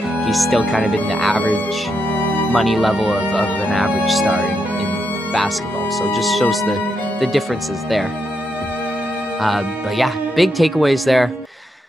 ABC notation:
X:1
M:4/4
L:1/16
Q:1/4=62
K:D#phr
V:1 name="Violin"
g4 c'4 b4 a4 | g4 c'4 b6 f2 | =g12- g2 z2 |]
V:2 name="Viola"
B2 A2 G4 =G4 A4 | c4 B2 A2 G4 B2 c2 | d12- d2 z2 |]
V:3 name="Grand piano"
E,, B =D G =d B d G ^D,, ^d ^D =G d G d G | E,, d D G d G d G B,, d D G d G d G | D,, d D A d A d A A,, d D A d A d A |]
V:4 name="Cello" clef=bass
G,8 =G,4 G,4 | G,8 G,8 | A,4 A,4 D4 C4 |]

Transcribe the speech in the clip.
he's still kind of in the average money level of, of an average star in, in basketball. So just shows the the differences there. Uh, but yeah, big takeaways there.